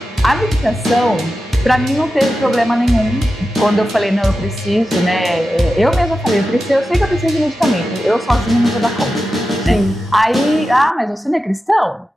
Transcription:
0.17 kick, ride
0.51 kick, ride
0.85 snare, ride
1.19 ride
1.53 kick, ride
1.87 ride
2.21 snare, ride
2.53 ride
2.88 kick, ride
3.21 kick, ride
3.55 snare, ride
3.89 ride
4.24 kick, ride
4.57 ride
4.91 snare, ride
5.25 ride
5.59 kick, ride
5.93 kick, ride
6.26 snare, ride
6.61 ride
6.94 kick, ride
7.28 ride
7.62 snare, ride
7.96 ride
8.30 kick, snare
8.48 snare
8.65 snare
8.82 snare
8.99 snare
9.15 snare
9.33 snare
9.49 snare
9.66 kick, open hi-hat
10.34 snare, open hi-hat

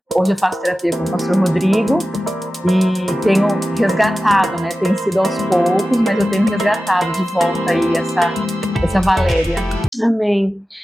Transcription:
0.11 E4 A#4 C5 A#5 E6, closed hi-hat
0.25 closed hi-hat
0.38 closed hi-hat
0.52 E4 A#4 C5, closed hi-hat
0.65 closed hi-hat
0.79 closed hi-hat
0.92 E3 A#3 C4 E4 G4 A#4 C5, closed hi-hat
1.06 closed hi-hat, high conga
1.18 E3 A#3 C4 G4, closed hi-hat
1.34 closed hi-hat
1.46 muted clean electric guitar stroke, closed hi-hat
1.61 closed hi-hat
1.73 E4 A#4 C5, closed hi-hat
1.87 closed hi-hat, high conga
2.00 closed hi-hat
2.14 muted clean electric guitar stroke, closed hi-hat, high conga
2.26 E4 A#4 D5, closed hi-hat
2.42 closed hi-hat
2.54 closed hi-hat
2.68 E4 A#4 C5, closed hi-hat
2.81 closed hi-hat
2.95 closed hi-hat
3.08 E3 A#3 C4 E4 G4 A#4 C5, closed hi-hat
3.22 closed hi-hat, high conga
3.34 E3 A#3 C4 G4, closed hi-hat
3.50 closed hi-hat
3.62 muted clean electric guitar stroke, closed hi-hat
3.77 closed hi-hat
3.89 E4 A#4 C5, closed hi-hat
4.04 closed hi-hat, high conga
4.16 closed hi-hat
4.30 muted clean electric guitar stroke, closed hi-hat, high conga
4.43 E4 A#4 C5 C6, closed hi-hat
4.58 closed hi-hat
4.71 closed hi-hat
4.85 E4 A#4 C5, closed hi-hat
4.98 closed hi-hat
5.12 closed hi-hat
5.24 E3 A#3 C4 E4 G4 A#4 C5, closed hi-hat
5.39 closed hi-hat, high conga
5.51 E3 A#3 C4 G4, closed hi-hat
5.66 closed hi-hat
5.79 muted clean electric guitar stroke, closed hi-hat
5.94 closed hi-hat
6.06 E4 A#4 C5, closed hi-hat
6.20 closed hi-hat, high conga
6.33 closed hi-hat
6.47 muted clean electric guitar stroke, closed hi-hat, high conga
6.60 E4 A#4 C5, closed hi-hat
6.74 closed hi-hat
6.87 closed hi-hat
7.01 E4 A#4 C5, closed hi-hat
7.14 closed hi-hat
7.28 closed hi-hat
7.41 E3 A#3 C4 E4 G4 A#4 C5, closed hi-hat
7.55 closed hi-hat, high conga
7.67 E3 A#3 C4 G4, closed hi-hat
7.82 closed hi-hat
7.95 muted clean electric guitar stroke, closed hi-hat
8.09 closed hi-hat
8.22 E4 A#4 C5, closed hi-hat
8.36 closed hi-hat, high conga
8.49 closed hi-hat
8.63 muted clean electric guitar stroke, closed hi-hat, high conga
8.75 F1 E4 G4 A4 G5, kick, closed hi-hat
8.90 closed hi-hat
9.03 closed hi-hat
9.17 F1 E4 G4 A4, closed hi-hat
9.30 finger snap, kick, clap, closed hi-hat
9.44 F1, closed hi-hat
9.57 F3 A3 E4 G4 A4, closed hi-hat
9.71 finger snap, closed hi-hat, high conga
9.83 C2 F3 A3 E4, kick, closed hi-hat

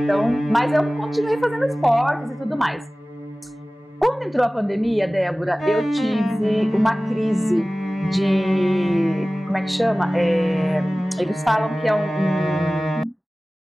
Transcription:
Already playing: D3
4.56 D3
5.61 D#4
5.81 D4
5.98 C4
6.13 A#3
6.29 A3
6.39 G3 A3
6.55 A3
6.71 G3
6.88 A3
7.58 G3
9.51 G3
9.64 F#3
11.26 D#3

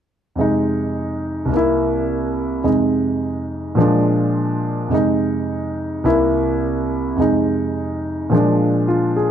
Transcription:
0.35 F2 C3 G#3
0.41 D#4
1.46 C2 C3
1.53 A#3 E4
2.64 F2 C3 G#3 D#4
3.75 A#2 F3 G#3
3.80 D4
4.89 F2 C3 G#3
4.94 D#4
6.04 C2 C3 A#3 E4
7.16 F2 C3 G#3
7.21 D#4
8.30 A#2 F3 G#3
8.35 D4
8.88 F4
9.16 G#4

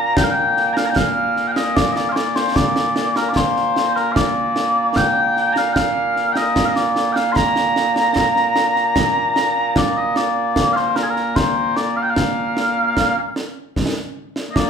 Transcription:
Already playing: A#2 A#3 A#5
0.17 G5, concert bass drum, snare
0.24 F5
0.31 G5
0.57 snare
0.73 F5 A#5, snare
0.86 A#5
0.90 G5
0.96 F5, concert bass drum, snare
1.36 snare
1.48 G5
1.52 F5
1.56 D#5, snare
1.76 D5, concert bass drum, snare
1.92 D#5
1.96 D5, snare
2.09 C5 F5
2.16 D5, snare
2.36 C5, snare
2.56 D5, concert bass drum, snare
2.76 snare
2.96 snare
3.16 A#4, snare
3.29 D5
3.36 C5, concert bass drum, snare
3.56 snare
3.76 snare
3.96 A#4, snare
4.12 F5
4.16 D5, concert bass drum, snare
4.56 snare
4.96 G5, concert bass drum, snare
5.37 snare
5.53 A#5, snare
5.57 F5
5.73 F5 G5, concert bass drum, snare
6.16 snare
6.33 D#5 G5, snare
6.56 concert bass drum, snare
6.65 D#5 F5
6.76 D5, snare
6.96 snare
7.12 F5 G5, snare
7.32 C6
7.36 A#5, concert bass drum, snare
7.56 snare
7.76 snare
7.96 snare
8.16 concert bass drum, snare
8.36 snare
8.56 snare
8.76 snare
8.96 concert bass drum, snare
9.36 snare
9.76 D5, concert bass drum, snare
9.97 D#5
10.16 D5, snare
10.56 concert bass drum, snare
10.73 C5 F5, snare
10.96 A#4, snare
11.03 G#4
11.10 A#4
11.16 snare
11.36 C5, concert bass drum, snare
11.76 D5, snare
11.96 F5
12.03 G5
12.10 F5
12.16 concert bass drum, snare
12.57 snare
12.97 concert bass drum, snare
13.36 snare
13.76 concert bass drum, snare
13.96 snare
14.36 snare
14.51 A#2 A#3 D#5
14.56 D5, concert bass drum, snare

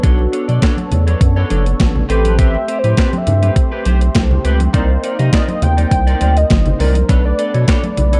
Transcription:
Already playing: B3 D4 A4 C#5
0.03 B1 D4 F#4 A4 C#5, kick, closed hi-hat, muted conga
0.19 muted conga
0.32 D4 A4 C#5, closed hi-hat
0.48 B2 D4 A4 D5, closed hi-hat, high conga
0.62 D4 A4 C#5, kick, snare, closed hi-hat
0.77 muted clean electric guitar stroke, closed hi-hat, high conga
0.91 E2, muted clean electric guitar stroke, closed hi-hat, low conga
1.07 D4 A4 C#5, closed hi-hat, high conga
1.21 F#2, muted clean electric guitar stroke, kick, closed hi-hat, muted conga
1.36 D4 A4 C#5, muted conga
1.50 F#1 D4 A4 C#5, closed hi-hat, high conga
1.66 muted clean electric guitar stroke, closed hi-hat
1.80 A1, muted clean electric guitar stroke, kick, snare, closed hi-hat, high conga
1.95 muted clean electric guitar stroke, muted conga, low conga
2.08 A1 A3 C4 G4 A4 B4 C5, closed hi-hat
2.24 C4 G4 B4, closed hi-hat, high conga
2.38 C4 G4 B4 E5, kick, closed hi-hat, muted conga
2.54 muted conga
2.68 C4 G4 C5, closed hi-hat
2.79 C5
2.84 A2 C4 G4 B4, closed hi-hat, high conga
2.97 C4 G4 B4, kick, snare, closed hi-hat
3.13 muted clean electric guitar stroke, closed hi-hat, muted conga, high conga
3.18 E5
3.27 G2, muted clean electric guitar stroke, closed hi-hat, low conga
3.42 C4 G4 B4, closed hi-hat, high conga
3.56 muted clean electric guitar stroke, kick, closed hi-hat, muted conga
3.72 C4 G4 B4
3.85 B1 C4 G4 C5, closed hi-hat, high conga
4.01 muted clean electric guitar stroke, closed hi-hat
4.15 C2, muted clean electric guitar stroke, kick, snare, closed hi-hat, muted conga, high conga
4.31 muted clean electric guitar stroke, muted conga, low conga
4.44 C#2 C4 G4 B4, closed hi-hat
4.60 muted clean electric guitar stroke, closed hi-hat, high conga
4.73 C2 A#3 C4 D#4 A#4 C5 D5, kick, closed hi-hat
5.03 D#4 A#4 D5, closed hi-hat
5.19 C3 D#4 A#4 D#5, closed hi-hat, high conga
5.33 D#4 A#4 D5 D#5, kick, snare, closed hi-hat
5.48 D#5, muted clean electric guitar stroke, closed hi-hat, muted conga, high conga
5.62 D#2 G5, muted clean electric guitar stroke, closed hi-hat, low conga
5.77 D#4 A#4 D5, closed hi-hat, high conga
5.91 C2 G5, muted clean electric guitar stroke, kick, closed hi-hat
6.07 D#4 A#4 D5, closed hi-hat
6.21 D2 D#4 A#4 D5, closed hi-hat, high conga
6.36 D#5, muted clean electric guitar stroke, closed hi-hat
6.50 G1, kick, snare, closed hi-hat, muted conga, high conga
6.65 muted clean electric guitar stroke, closed hi-hat, muted conga, low conga
6.79 C2 D#4 A#4 D5, open hi-hat, low conga
6.95 muted clean electric guitar stroke, closed hi-hat, high conga
7.08 B1 A3 B3 D4 A4 B4 C#5, kick, closed hi-hat
7.25 D5
7.38 D4 A4 D5, closed hi-hat
7.54 B2 D4 A4 C#5, closed hi-hat, high conga
7.68 D4 A4 C#5, kick, snare, closed hi-hat, muted conga
7.83 muted clean electric guitar stroke, closed hi-hat, high conga
7.97 B1, muted clean electric guitar stroke, closed hi-hat, low conga
8.13 D4 A4 C#5, closed hi-hat, high conga

